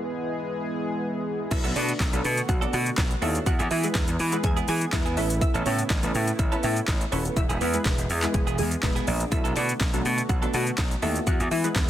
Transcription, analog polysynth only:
Already playing: B3 E4 G#4 B4
1.51 B3 D4 F#4 A4 B4
2.13 B3 D4 F#4 A4 B4
2.62 B3 D4 F#4 A4 D5
3.22 B3 D4 F#4 A4 C#5
3.84 G#3 B3 E4 G#4 B4
4.33 G#3 B3 E4 G#4 B4
4.93 G#3 B3 E4 G#4 B4
5.17 B3 C#4 E4 A4 B4
6.03 B3 C#4 E4 A4 B4
6.52 B3 C#4 E4 A4 B4
7.12 B3 C#4 E4 A4 B4
7.74 G#3 B3 E4 G#4 B4
8.23 G#3 B3 E4 G#4 B4
8.83 G#3 B3 E4 G#4 B4
9.32 A3 B3 D4 F#4 A4
9.94 A3 B3 D4 F#4 A4
10.42 A3 B3 D4 F#4 A4
11.02 A3 B3 D4 F#4 A4
11.64 G#3 B3 E4 G#4 B4

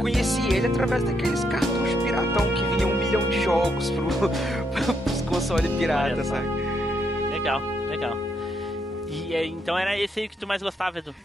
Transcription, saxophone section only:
0.14 F3 C4
0.87 G#4
1.06 G4
1.24 F4
1.63 C#4 F4 A#4
5.58 G#4

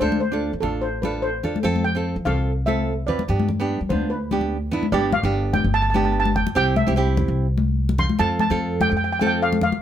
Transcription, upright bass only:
0.01 D2
0.53 D3
0.62 A1
1.64 F2
2.16 F3
2.25 C2
3.29 G2
3.81 G3
3.90 D2
4.92 G1
5.23 G1
5.64 G1
6.56 C2
6.87 C2
7.28 C2
8.19 F2
8.50 F2
8.91 F2

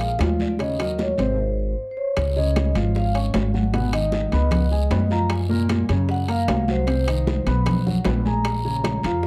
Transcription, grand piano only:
Already playing: G#3 G#4 A#4
0.19 F3 F4 F5
0.59 C#3 C#4 C#5
0.79 F#3 F#4 A#4
1.19 C3 C4 C5
2.36 C#3 C#4 C#5
2.75 F3 F4 F5
3.14 C#4 C#5 C#6
3.54 F#3 F#4 F#5
3.74 B2 B3 B4
3.93 D#3 D#4 D#5
4.33 B3 B4 B5
4.71 G#3 G#4 G#5
4.91 B3 B4 B5
5.10 F3 F4 F5
5.49 A#2 A#3 A#4
5.89 C#3 C#4 C#5
6.28 A#3 A#4 A#5
6.68 F#3 F#4 F#5
6.87 C3 C4 C5
7.07 D#3 D#4 D#5
7.47 B3 B4 B5
7.86 F#3 F#4 F#5
8.06 B3 B4 B5
8.25 G#3 G#4 G#5
8.65 C#3 C#4 C#5
9.05 F3 F4 F5

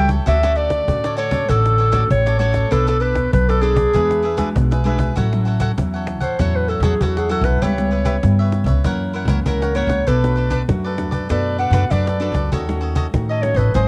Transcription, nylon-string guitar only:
Already playing: E3 G3 C#4 F#4
0.26 D3 A3 C#4 F#4
0.43 A3 C#4 F#4
0.87 A2 A3 C#4 F#4
1.31 A3 C#4 F#4
1.49 D3 A3 C#4 F#4
1.92 A3 C#4 F#4
2.11 A2
2.39 A3 C#4 F#4
2.71 B3 D4 A4 C#5
3.14 D4 A4 C#5
3.33 F#3
3.62 D4 A4 C#5
3.93 E3 G#3 D4 F#4
4.37 G#3 D4 F#4
4.56 B2
4.85 G#3 D4 F#4
5.16 A2 F#3 C#4 E4
5.33 F#3 C#4 E4
5.78 E3 F#3 C#4 E4
6.39 A2 F#3 C#4 E4
6.83 F#3 C#4 E4
7.00 E3
7.30 F#3 C#4 E4
7.62 C#3 G3 B3 E4
7.78 G3 B3 E4
8.23 C#3 G3 B3 E4
8.84 F#2 E3 A#3 C#4
9.28 E3 A#3 C#4
9.46 C#3
9.75 E3 A#3 C#4
10.07 B2 A3 D4 F#4
10.23 A3 D4 F#4
10.68 F#2 A3 D4 F#4
10.98 A3 D4 F#4
11.29 B2 A3 D4 F#4
11.73 A3 D4 F#4
11.90 F#2
12.20 A3 D4 F#4
12.52 D#3 A3 C#4 F#4
12.68 A3 C#4 F#4
13.13 D#3 A3 C#4 F#4
13.43 A3 C#4 F#4
13.74 G#2 F#3 C4 D#4

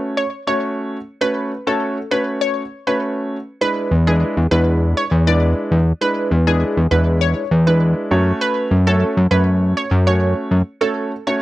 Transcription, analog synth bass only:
3.91 E2
4.37 E2
4.51 E2
5.11 E2
5.71 E2
6.31 E2
6.77 E2
6.91 E2
7.51 E2
8.11 F#2
8.71 F#2
9.17 F#2
9.31 F#2
9.91 F#2
10.51 F#2

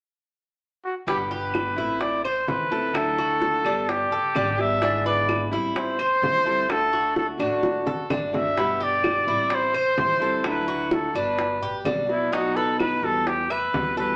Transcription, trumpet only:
0.84 F#4
1.07 G4
1.31 B4
2.01 D5
2.24 C5
2.48 B4
2.95 A4
3.89 G4
4.60 E5
5.06 D5
5.76 C5
6.71 A4
7.17 A4
7.41 F#4
8.35 E5
8.83 D5
9.55 C5
10.48 B4
10.93 A4
11.17 B4
12.10 E4
12.33 F#4
12.56 A4
12.79 B4
13.04 A4
13.27 G4
13.51 B4
13.99 B4

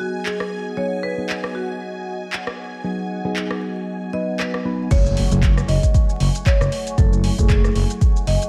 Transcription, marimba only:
0.00 F#4
0.25 G#4
0.77 C#5
1.03 B4
1.55 F#4
4.13 D#5
4.39 B4
4.91 C#5
5.68 D#5
6.46 C#5
6.98 A4
7.50 G#4
8.27 D#5

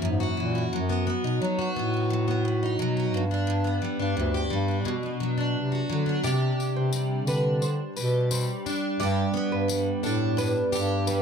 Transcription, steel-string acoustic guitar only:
Already playing: E3 A#3 E4 F#4
0.02 F#2
0.20 F#4
0.37 E3
0.55 E4
0.73 F#3
0.90 B3
1.07 B3
1.24 D#4
1.42 F#3
1.59 F#4
1.76 B3
1.94 D#4
2.10 F#3
2.28 B3
2.45 B3
2.63 D#4
2.79 F#3
2.97 F#4
3.14 G2
3.31 D4
3.47 G2
3.64 B3
3.82 G3
3.99 D4
4.17 G2
4.34 G4
4.50 G3
4.68 D4
4.85 B2
5.03 B3
5.20 F#3
5.38 D4
5.72 F#4
5.90 F#3
6.06 D4
6.24 C3 G4
6.93 G3
7.27 D4
7.97 G4
8.31 G3
8.66 D4
9.00 G2 G4
9.34 B3
9.68 G3
10.03 D4
10.37 G2
10.72 G4
11.08 G3

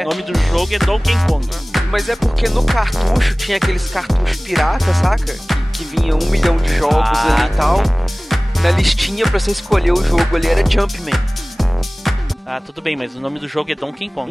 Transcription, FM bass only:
0.35 F1
1.05 F2
2.22 D#1
2.93 F1
4.10 F1
4.80 F2
5.97 D#1
6.44 F1
7.28 G#1
7.76 G#1
7.85 F1
8.55 F2
9.72 D#1
10.42 F1
11.59 F1
12.30 F2

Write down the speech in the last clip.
O nome do jogo é Donkey Kong. Mas é porque no cartucho tinha aqueles cartuchos pirata, saca? Que, que vinha um milhão de jogos ah, ali e tal. Sim na listinha pra você escolher o jogo ali era Jumpman. Ah, tudo bem, mas o nome do jogo é Donkey Kong.